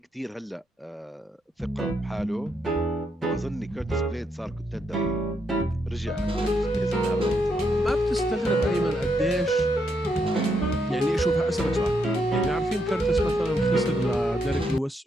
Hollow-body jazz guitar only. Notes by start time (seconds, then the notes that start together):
1.79 F#3 B3 E4
2.65 E3 B3 D4 G#4
3.22 E3 B3 D4 G#4
3.90 D#3 A#3 C#4 G#4
4.93 G3 C#4 E4
5.49 G3 C#4 E4
6.92 G#3 B3 F#4 A#4
8.46 D#3 G#3 C#4
10.35 F#3 A3 C4
11.58 E3 B3 D#4
12.04 G#3 C#4 E4
12.32 G3 C#4 D#4
13.73 G#3 B3 F#4 A#4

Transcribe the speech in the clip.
كتير هلأ آه ثقة بحاله. وأظني كيرتس بليد صار contender هلأ. رجع كيرتس بليز بنعرفه من زمان. ما بتستغرب أيمن قديش؟ يعني شوف أسألك سؤال. يعني إحنا عارفين كرتس مثلا خسر لديريك لويس